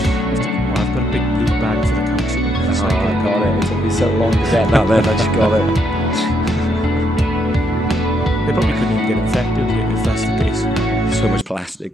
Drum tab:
HH |x-x-x-x-|x-x-x-x-|x-x-x-x-|x-x-x-x-|
SD |--o---o-|--o---o-|--o---o-|--o---o-|
BD |o---oo--|o---oo--|o---oo-o|o---oo--|